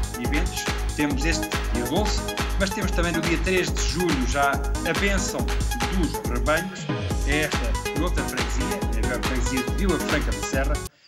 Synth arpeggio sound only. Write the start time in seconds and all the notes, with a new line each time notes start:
0.14 A4
0.25 G#4
0.36 G#4
0.57 G#5
0.68 G#4
1.00 A4
1.10 G#4
1.21 G#4
1.43 G#5
1.53 G#4
1.85 A4
1.96 G#4
2.07 G#4
2.28 G#5
2.39 G#4
2.71 A4
2.82 G#4
2.93 G#4
3.14 G#5
3.25 G#4
3.57 A4
3.68 G#4
3.78 G#4
4.00 G#5
4.10 G#4
4.43 A4
4.53 G#4
4.64 G#4
4.86 G#5
4.96 G#4
5.28 A4
5.39 G#4
5.50 G#4
5.71 G#5
5.82 G#4
6.14 A4
6.25 G#4
6.36 G#4
6.57 G#5
7.10 G#4
7.32 F#4
7.53 G#4
7.75 B4
7.85 G#4
7.96 G#4
8.17 F#4
8.39 G#4
8.61 B4
8.71 G#4
8.82 G#4
9.03 F#4
9.25 G#4
9.46 B4
9.57 G#4
9.68 G#4
9.89 F#4
10.11 G#4
10.32 B4
10.43 G#4
10.53 G#4
10.75 F#4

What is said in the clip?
eventos, temos este dia 12, mas temos também no dia 3 de julho já a bênção dos rebanhos, é esta noutra freguesia, a freguesia de Vila Franca da Serra.